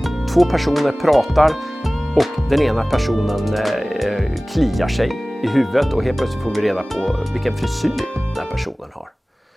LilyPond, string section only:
\new Staff \with { instrumentName = "String section" } { \time 4/4 \key f \mixolydian \tempo 4 = 83 << { <bes d'' c'''>1 | <g' f'' g''>1 | <g' d'' d'''>1 | } \\ { a''1~ | a''1 | a''1 | } >> }